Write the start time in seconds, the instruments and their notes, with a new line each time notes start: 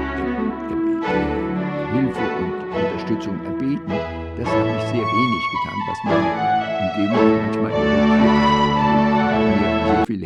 Already playing: cello section C#4, viola section F#4
0.24 cello section B3
0.38 cello section A3
0.51 viola section E4
1.04 double bass section D2, cello section F#3, viola section D4, violin section A4 B4 F#5
1.34 viola section E4
1.60 cello section D4, viola section F#4
2.02 cello section B3
2.15 double bass section D#2, cello section A3, viola section F#4, violin section A4 B4 F#5
2.44 cello section G#3
2.60 cello section F#3
2.73 double bass section E2, cello section F#3, viola section E4, violin section A4 B4 E5
3.25 cello section F#3
3.32 cello section E3
3.89 double bass section E2, violin section G#4 B4 E5
4.46 double bass section A1, cello section A2, viola section E3 E4, violin section A4 C#5 E5
5.00 violin section C#6
5.55 violin section B5
5.81 violin section A5
6.08 double bass section A1, cello section A2, viola section E3 E4, violin section G#4 D5 G#5
6.35 violin section F#5
6.62 violin section E5
7.15 double bass section A1, cello section A2, viola section A3 E4, violin section A4 C#5
7.70 cello section D2, double bass section D2, viola section A3 F#4, violin section A4 D5
8.23 violin section B5
8.77 viola section A3 F#4, violin section A4 D5 A5
9.18 violin section F#5
9.32 double bass section E1, cello section E2, viola section A3 E4, violin section A4 C#5 E5
9.88 violin section F#5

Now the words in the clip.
äh, äh, Hilfe und Unterstützung erbeten. Das habe ich sehr wenig getan, was meine Umgebung auch manchmal irritiert hat, weil sie mir sehr viel